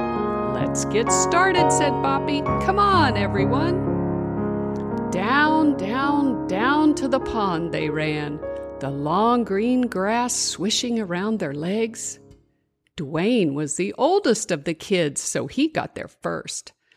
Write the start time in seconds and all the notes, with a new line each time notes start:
Already playing: C#2 A#3 F4 F#4 G#4 D#5 G#5 C6 D#6
0.16 G#3
0.60 C#3
1.07 F#3 C#5 F#5 A#5 C#6
1.56 C#3 A#4 D#5 F#5 A#5
2.06 F#3
2.46 C#2 C#6
2.93 G#2
3.37 C#3
3.87 F3
4.37 G#3
4.91 A#3
5.46 C#4
6.02 D#4
6.61 F4
7.21 G#4
7.81 A#4
8.43 C#5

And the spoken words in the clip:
Let's get started, said Boppy. Come on, everyone. Down, down, down to the pond they ran, the long green grass swishing around their legs. Dwayne was the oldest of the kids, so he got there first.